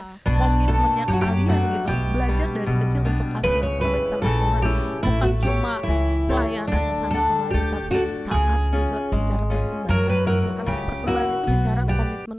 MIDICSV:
0, 0, Header, 1, 4, 480
1, 0, Start_track
1, 0, Key_signature, 2, "minor"
1, 0, Tempo, 828729
1, 150, Time_signature, 2, 2, 24, 8
1, 627, Tempo, 791557
1, 3027, Tempo, 829876
1, 4467, Tempo, 784314
1, 6387, Tempo, 810811
1, 7329, End_track
2, 0, Start_track
2, 0, Title_t, "Twelve-string acoustic guitar"
2, 0, Program_c, 0, 25
2, 149, Note_on_c, 0, 62, 73
2, 393, Note_on_c, 0, 69, 78
2, 398, Note_off_c, 0, 62, 0
2, 622, Note_off_c, 0, 69, 0
2, 625, Note_on_c, 0, 67, 73
2, 654, Note_off_c, 0, 67, 0
2, 656, Note_on_c, 0, 66, 58
2, 703, Note_off_c, 0, 66, 0
2, 705, Note_on_c, 0, 67, 72
2, 873, Note_off_c, 0, 67, 0
2, 876, Note_on_c, 0, 66, 69
2, 1105, Note_off_c, 0, 66, 0
2, 1108, Note_on_c, 0, 67, 74
2, 1800, Note_off_c, 0, 67, 0
2, 2054, Note_on_c, 0, 71, 88
2, 2168, Note_off_c, 0, 71, 0
2, 2171, Note_on_c, 0, 73, 76
2, 2278, Note_off_c, 0, 73, 0
2, 2280, Note_on_c, 0, 71, 87
2, 2527, Note_off_c, 0, 71, 0
2, 2529, Note_on_c, 0, 69, 81
2, 2771, Note_off_c, 0, 69, 0
2, 2774, Note_on_c, 0, 67, 76
2, 3007, Note_off_c, 0, 67, 0
2, 3020, Note_on_c, 0, 64, 82
2, 3132, Note_off_c, 0, 64, 0
2, 3134, Note_on_c, 0, 66, 66
2, 3168, Note_off_c, 0, 66, 0
2, 3250, Note_on_c, 0, 67, 72
2, 3485, Note_on_c, 0, 64, 67
2, 3506, Note_off_c, 0, 67, 0
2, 3837, Note_off_c, 0, 64, 0
2, 3973, Note_on_c, 0, 62, 67
2, 4222, Note_on_c, 0, 69, 71
2, 4230, Note_off_c, 0, 62, 0
2, 4451, Note_off_c, 0, 69, 0
2, 4453, Note_on_c, 0, 67, 65
2, 4697, Note_off_c, 0, 67, 0
2, 4699, Note_on_c, 0, 66, 66
2, 4766, Note_off_c, 0, 66, 0
2, 4945, Note_on_c, 0, 68, 70
2, 5642, Note_off_c, 0, 68, 0
2, 5919, Note_on_c, 0, 70, 88
2, 6035, Note_off_c, 0, 70, 0
2, 6037, Note_on_c, 0, 71, 76
2, 6141, Note_off_c, 0, 71, 0
2, 6144, Note_on_c, 0, 70, 79
2, 6209, Note_off_c, 0, 70, 0
2, 6396, Note_on_c, 0, 67, 72
2, 6611, Note_off_c, 0, 67, 0
2, 6630, Note_on_c, 0, 66, 74
2, 7080, Note_off_c, 0, 66, 0
2, 7112, Note_on_c, 0, 67, 64
2, 7329, Note_off_c, 0, 67, 0
2, 7329, End_track
3, 0, Start_track
3, 0, Title_t, "Nylon-string guitar"
3, 0, Program_c, 1, 24
3, 149, Note_on_c, 1, 47, 55
3, 392, Note_on_c, 1, 57, 39
3, 395, Note_on_c, 1, 59, 36
3, 398, Note_on_c, 1, 62, 41
3, 613, Note_off_c, 1, 47, 0
3, 625, Note_on_c, 1, 54, 53
3, 773, Note_off_c, 1, 57, 0
3, 774, Note_off_c, 1, 59, 0
3, 776, Note_off_c, 1, 62, 0
3, 867, Note_on_c, 1, 57, 39
3, 871, Note_on_c, 1, 59, 37
3, 872, Note_on_c, 1, 62, 45
3, 1062, Note_off_c, 1, 57, 0
3, 1063, Note_off_c, 1, 59, 0
3, 1064, Note_off_c, 1, 62, 0
3, 1096, Note_off_c, 1, 54, 0
3, 1110, Note_on_c, 1, 47, 55
3, 1357, Note_on_c, 1, 55, 42
3, 1360, Note_on_c, 1, 59, 36
3, 1361, Note_on_c, 1, 62, 42
3, 1574, Note_off_c, 1, 47, 0
3, 1586, Note_on_c, 1, 47, 55
3, 1735, Note_off_c, 1, 55, 0
3, 1736, Note_off_c, 1, 59, 0
3, 1737, Note_off_c, 1, 62, 0
3, 1819, Note_on_c, 1, 55, 43
3, 1822, Note_on_c, 1, 59, 40
3, 1825, Note_on_c, 1, 62, 45
3, 2011, Note_off_c, 1, 55, 0
3, 2012, Note_off_c, 1, 59, 0
3, 2012, Note_off_c, 1, 62, 0
3, 2046, Note_off_c, 1, 47, 0
3, 2056, Note_on_c, 1, 49, 58
3, 2294, Note_on_c, 1, 55, 42
3, 2298, Note_on_c, 1, 61, 39
3, 2300, Note_on_c, 1, 64, 46
3, 2522, Note_off_c, 1, 49, 0
3, 2540, Note_on_c, 1, 49, 57
3, 2684, Note_off_c, 1, 55, 0
3, 2685, Note_off_c, 1, 61, 0
3, 2687, Note_off_c, 1, 64, 0
3, 2783, Note_on_c, 1, 55, 45
3, 2788, Note_on_c, 1, 61, 40
3, 2790, Note_on_c, 1, 64, 48
3, 2980, Note_off_c, 1, 55, 0
3, 2983, Note_off_c, 1, 61, 0
3, 2983, Note_off_c, 1, 64, 0
3, 3015, Note_off_c, 1, 49, 0
3, 3029, Note_on_c, 1, 57, 56
3, 3267, Note_on_c, 1, 67, 39
3, 3270, Note_on_c, 1, 69, 37
3, 3276, Note_on_c, 1, 73, 43
3, 3493, Note_off_c, 1, 57, 0
3, 3517, Note_on_c, 1, 52, 49
3, 3654, Note_off_c, 1, 67, 0
3, 3655, Note_off_c, 1, 69, 0
3, 3659, Note_off_c, 1, 73, 0
3, 3750, Note_on_c, 1, 67, 38
3, 3754, Note_on_c, 1, 69, 34
3, 3760, Note_on_c, 1, 73, 42
3, 3944, Note_off_c, 1, 67, 0
3, 3946, Note_off_c, 1, 69, 0
3, 3950, Note_off_c, 1, 73, 0
3, 3983, Note_off_c, 1, 52, 0
3, 3998, Note_on_c, 1, 50, 53
3, 4241, Note_on_c, 1, 62, 38
3, 4243, Note_on_c, 1, 78, 35
3, 4244, Note_on_c, 1, 69, 39
3, 4456, Note_off_c, 1, 50, 0
3, 4473, Note_on_c, 1, 57, 54
3, 4619, Note_off_c, 1, 62, 0
3, 4620, Note_off_c, 1, 78, 0
3, 4621, Note_off_c, 1, 69, 0
3, 4719, Note_on_c, 1, 62, 41
3, 4722, Note_on_c, 1, 66, 38
3, 4725, Note_on_c, 1, 69, 45
3, 4910, Note_off_c, 1, 62, 0
3, 4913, Note_off_c, 1, 66, 0
3, 4913, Note_off_c, 1, 69, 0
3, 4943, Note_off_c, 1, 57, 0
3, 4963, Note_on_c, 1, 49, 59
3, 5199, Note_on_c, 1, 61, 41
3, 5204, Note_on_c, 1, 65, 36
3, 5208, Note_on_c, 1, 68, 43
3, 5424, Note_off_c, 1, 49, 0
3, 5443, Note_on_c, 1, 56, 55
3, 5578, Note_off_c, 1, 61, 0
3, 5582, Note_off_c, 1, 65, 0
3, 5583, Note_off_c, 1, 68, 0
3, 5672, Note_on_c, 1, 61, 43
3, 5678, Note_on_c, 1, 65, 37
3, 5681, Note_on_c, 1, 68, 46
3, 5861, Note_off_c, 1, 61, 0
3, 5864, Note_off_c, 1, 65, 0
3, 5865, Note_off_c, 1, 68, 0
3, 5898, Note_off_c, 1, 56, 0
3, 5909, Note_on_c, 1, 54, 59
3, 6138, Note_on_c, 1, 64, 41
3, 6143, Note_on_c, 1, 70, 47
3, 6143, Note_on_c, 1, 78, 39
3, 6373, Note_off_c, 1, 54, 0
3, 6385, Note_on_c, 1, 49, 54
3, 6525, Note_off_c, 1, 64, 0
3, 6528, Note_off_c, 1, 70, 0
3, 6528, Note_off_c, 1, 78, 0
3, 6622, Note_on_c, 1, 64, 45
3, 6628, Note_on_c, 1, 66, 40
3, 6629, Note_on_c, 1, 70, 47
3, 6812, Note_off_c, 1, 64, 0
3, 6815, Note_off_c, 1, 66, 0
3, 6816, Note_off_c, 1, 70, 0
3, 6845, Note_off_c, 1, 49, 0
3, 6864, Note_on_c, 1, 59, 57
3, 7102, Note_on_c, 1, 71, 34
3, 7104, Note_off_c, 1, 59, 0
3, 7105, Note_on_c, 1, 78, 39
3, 7107, Note_on_c, 1, 74, 44
3, 7329, Note_off_c, 1, 71, 0
3, 7329, Note_off_c, 1, 74, 0
3, 7329, Note_off_c, 1, 78, 0
3, 7329, End_track
4, 0, Start_track
4, 0, Title_t, "Upright bass"
4, 0, Program_c, 2, 32
4, 155, Note_on_c, 2, 35, 75
4, 464, Note_off_c, 2, 35, 0
4, 629, Note_on_c, 2, 42, 66
4, 943, Note_off_c, 2, 42, 0
4, 1114, Note_on_c, 2, 35, 76
4, 1423, Note_off_c, 2, 35, 0
4, 1592, Note_on_c, 2, 35, 63
4, 1898, Note_off_c, 2, 35, 0
4, 2067, Note_on_c, 2, 37, 75
4, 2375, Note_off_c, 2, 37, 0
4, 2542, Note_on_c, 2, 34, 70
4, 2859, Note_off_c, 2, 34, 0
4, 3035, Note_on_c, 2, 33, 80
4, 3344, Note_off_c, 2, 33, 0
4, 3510, Note_on_c, 2, 37, 65
4, 3824, Note_off_c, 2, 37, 0
4, 3997, Note_on_c, 2, 38, 75
4, 4304, Note_off_c, 2, 38, 0
4, 4470, Note_on_c, 2, 38, 68
4, 4786, Note_off_c, 2, 38, 0
4, 4959, Note_on_c, 2, 37, 77
4, 5269, Note_off_c, 2, 37, 0
4, 5439, Note_on_c, 2, 32, 67
4, 5745, Note_off_c, 2, 32, 0
4, 5910, Note_on_c, 2, 42, 77
4, 6221, Note_off_c, 2, 42, 0
4, 6387, Note_on_c, 2, 37, 73
4, 6694, Note_off_c, 2, 37, 0
4, 6862, Note_on_c, 2, 35, 80
4, 7179, Note_off_c, 2, 35, 0
4, 7329, End_track
0, 0, End_of_file